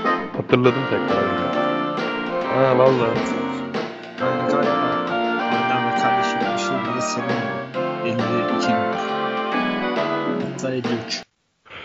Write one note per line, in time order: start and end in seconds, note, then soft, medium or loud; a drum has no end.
0.00 0.44 F2 medium
0.00 0.14 C3 medium
0.00 0.14 D#3 medium
0.00 0.14 A3 medium
0.00 0.15 A4 medium
0.04 0.17 A3 soft
0.04 0.18 C4 soft
0.04 0.18 D#4 soft
0.04 0.14 F4 medium
0.04 0.18 F4 medium
0.04 0.14 A4 medium
0.04 0.14 C5 medium
0.04 0.14 D#5 medium
0.04 snare medium
0.19 mid tom medium
0.34 mid tom medium
0.49 mid tom medium
0.63 1.07 A#1 medium
0.63 1.04 D3 medium
0.63 1.05 F3 medium
0.63 1.05 A#3 medium
0.63 1.06 C4 medium
0.63 1.06 D4 medium
0.63 1.06 A#4 medium
0.63 kick medium
0.63 crash medium
0.93 1.49 A#3 medium
0.93 1.50 C4 medium
0.93 1.50 D4 medium
0.93 1.50 F4 medium
0.93 1.50 A4 medium
0.93 kick medium
1.08 1.51 A1 medium
1.08 1.51 F3 medium
1.08 1.51 A3 medium
1.08 1.53 C4 loud
1.08 1.50 D4 medium
1.08 1.53 F4 medium
1.08 1.53 A4 medium
1.08 1.53 D5 loud
1.08 kick soft
1.08 snare medium
1.08 hi-hat pedal medium
1.08 ride medium
1.38 ride soft
1.52 1.96 D2 medium
1.52 1.93 F3 medium
1.52 1.94 A3 medium
1.52 1.79 A#3 soft
1.52 1.79 C4 soft
1.52 1.95 C4 medium
1.52 1.93 D4 medium
1.52 1.79 D4 soft
1.52 1.79 F4 soft
1.52 1.95 F4 medium
1.52 1.80 G4 medium
1.52 1.95 A4 medium
1.52 1.95 D5 medium
1.52 kick soft
1.52 ride medium
1.97 2.40 A#1 medium
1.97 2.25 D3 medium
1.97 2.25 F3 medium
1.97 2.25 A#3 medium
1.97 2.26 C4 medium
1.97 2.25 D4 medium
1.97 2.26 A#4 medium
1.97 kick soft
1.97 snare medium
1.97 hi-hat pedal medium
1.97 ride medium
2.26 2.41 F3 medium
2.26 2.41 A3 medium
2.26 2.42 A3 medium
2.26 2.42 C4 medium
2.26 2.42 D4 medium
2.26 2.42 F4 medium
2.26 2.42 C5 medium
2.26 ride soft
2.41 2.84 A1 medium
2.41 2.75 D#3 medium
2.41 2.75 G3 medium
2.41 2.75 A3 medium
2.41 2.75 C4 medium
2.41 2.75 D#4 medium
2.41 2.75 G4 medium
2.41 2.75 C5 medium
2.41 kick soft
2.41 ride medium
2.71 3.27 A3 medium
2.71 3.27 C4 soft
2.71 3.28 D#4 medium
2.71 3.28 G4 soft
2.71 3.28 A4 medium
2.77 2.83 D5 medium
2.84 3.13 F1 medium
2.84 2.92 C5 medium
2.84 kick soft
2.84 snare medium
2.84 hi-hat pedal soft
2.84 ride medium
2.92 3.04 A#4 medium
3.05 3.16 C5 medium
3.14 3.71 C3 medium
3.14 3.71 F#3 medium
3.14 3.71 A#3 medium
3.14 3.71 C4 medium
3.14 3.71 D4 medium
3.14 3.71 A#4 medium
3.14 muted upright bass stroke soft
3.14 snare medium
3.14 ride medium
3.29 3.73 F#1 medium
3.29 3.57 A#3 medium
3.29 3.57 C4 soft
3.29 3.57 D4 soft
3.29 3.57 F#4 medium
3.29 3.57 A#4 medium
3.74 4.17 A#1 medium
3.74 kick soft
3.74 snare medium
3.74 hi-hat pedal medium
3.74 ride medium
4.03 ride soft
4.18 4.61 G1 medium
4.18 4.61 D3 medium
4.18 4.61 F3 medium
4.18 4.60 A#3 medium
4.18 4.61 C4 medium
4.18 4.60 F4 medium
4.18 4.60 A4 medium
4.18 4.61 C5 medium
4.18 kick soft
4.18 ride medium
4.48 5.04 A#3 medium
4.48 5.05 C4 medium
4.48 5.05 D4 medium
4.48 5.05 F4 medium
4.48 5.05 A4 medium
4.62 5.06 A1 medium
4.62 5.05 F3 medium
4.62 5.05 A#3 medium
4.62 5.06 A#3 medium
4.62 5.05 D4 medium
4.62 5.06 F4 medium
4.62 5.06 A4 medium
4.62 5.06 D5 loud
4.62 kick soft
4.62 snare medium
4.62 hi-hat pedal medium
4.62 ride medium
4.92 ride soft
5.07 5.50 A#1 medium
5.07 5.38 A#3 medium
5.07 5.38 D4 medium
5.07 5.39 F4 medium
5.07 5.38 A4 medium
5.07 5.39 A#4 medium
5.07 5.39 F5 loud
5.07 kick soft
5.07 ride medium
5.23 snare soft
5.37 5.97 A#3 medium
5.37 5.97 D4 medium
5.37 5.98 F4 medium
5.37 5.97 G4 medium
5.37 5.98 A#4 medium
5.37 5.98 D5 loud
5.37 5.98 G5 loud
5.37 snare soft
5.51 5.95 C2 medium
5.51 kick soft
5.51 snare medium
5.51 hi-hat pedal medium
5.51 ride medium
5.96 6.39 E2 medium
5.96 6.23 G3 medium
5.96 6.23 A#3 soft
5.96 6.39 A#3 medium
5.96 6.23 D4 soft
5.96 6.39 D4 medium
5.96 6.24 E4 medium
5.96 6.24 G4 medium
5.96 6.39 G4 loud
5.96 kick soft
5.96 ride medium
6.00 6.40 E4 medium
6.00 6.40 A#4 medium
6.00 6.40 D5 medium
6.00 6.40 G5 loud
6.40 6.84 G2 medium
6.40 6.71 F4 medium
6.40 kick soft
6.40 snare medium
6.40 hi-hat pedal medium
6.40 ride medium
6.45 6.72 D4 medium
6.45 6.72 G4 medium
6.45 6.72 A#4 medium
6.45 6.72 F5 medium
6.71 6.86 G3 medium
6.71 6.86 A#3 medium
6.71 6.87 D4 medium
6.71 6.86 E4 medium
6.71 6.87 G4 medium
6.71 6.87 A#4 medium
6.71 6.87 E5 medium
6.85 7.28 A#2 medium
6.85 7.16 G3 medium
6.85 7.15 A#3 medium
6.85 7.16 D#4 medium
6.85 7.16 D#5 medium
6.85 kick soft
6.85 ride medium
6.89 7.17 C#4 medium
6.89 7.17 G4 medium
6.89 7.17 A#4 medium
7.16 7.60 G3 medium
7.16 7.60 A#3 medium
7.16 7.60 C#4 medium
7.16 7.61 F4 medium
7.16 7.61 G4 medium
7.16 7.60 C#5 medium
7.29 7.72 C3 medium
7.29 kick soft
7.29 snare medium
7.29 hi-hat pedal medium
7.29 ride medium
7.74 8.17 D3 medium
7.74 8.11 F3 medium
7.74 8.11 A3 medium
7.74 8.11 C4 medium
7.74 8.11 D4 medium
7.74 8.11 F4 medium
7.74 8.11 C5 medium
7.74 kick soft
7.74 ride medium
8.15 8.46 G2 medium
8.15 8.63 F3 medium
8.15 8.63 D4 medium
8.15 8.19 C5 medium
8.19 8.62 A3 medium
8.19 8.63 C4 medium
8.19 8.63 F4 medium
8.19 8.61 A4 medium
8.19 8.63 D5 medium
8.19 kick soft
8.19 snare medium
8.19 hi-hat pedal medium
8.19 ride medium
8.48 8.62 F3 medium
8.48 8.62 A3 medium
8.48 8.62 C4 medium
8.48 8.62 D4 medium
8.48 8.62 F4 medium
8.48 ride medium
8.62 9.06 F2 medium
8.62 8.90 A3 medium
8.62 8.91 C4 medium
8.62 8.90 D4 medium
8.62 8.91 F4 medium
8.62 8.90 A4 medium
8.62 8.90 C5 medium
8.62 8.90 F5 medium
8.62 kick soft
8.62 ride medium
8.92 9.52 A3 medium
8.92 9.52 C4 medium
8.92 9.51 F4 medium
8.92 9.52 G4 medium
8.92 9.51 C5 medium
8.92 9.50 D5 medium
8.92 9.52 G5 loud
8.92 kick medium
8.92 crash medium
9.06 9.21 D2 medium
9.06 hi-hat pedal medium
9.21 9.36 C2 medium
9.37 ride soft
9.51 9.94 E2 medium
9.51 9.80 B2 medium
9.51 9.79 D3 medium
9.51 9.78 F#3 medium
9.51 9.78 G#3 medium
9.51 9.79 G#3 medium
9.51 9.78 B3 medium
9.51 9.79 D4 medium
9.51 9.78 E4 medium
9.51 9.79 F#4 medium
9.51 9.79 B4 loud
9.51 9.79 D5 medium
9.51 9.79 G#5 loud
9.51 kick soft
9.51 ride medium
9.81 9.95 B3 medium
9.81 9.95 D4 medium
9.81 9.95 F#4 medium
9.81 9.95 G#4 medium
9.81 9.94 B4 medium
9.81 9.95 F#5 loud
9.96 10.39 D2 medium
9.96 10.37 G#3 medium
9.96 10.37 B3 medium
9.96 10.37 D4 medium
9.96 10.37 E4 medium
9.96 10.38 G#4 medium
9.96 10.37 B4 medium
9.96 10.37 E5 medium
9.96 kick soft
9.96 snare medium
9.96 hi-hat pedal medium
9.96 ride medium
10.25 10.38 F#3 medium
10.25 10.38 G#3 medium
10.25 10.38 B3 medium
10.25 10.39 D4 medium
10.25 10.39 E4 medium
10.40 10.54 C#2 loud
10.40 kick soft
10.40 ride medium
10.54 10.68 B1 medium
10.69 10.83 G#1 medium
10.84 11.23 B1 medium
10.84 kick soft
10.84 snare medium
10.84 hi-hat pedal medium
10.84 ride medium
11.13 ride soft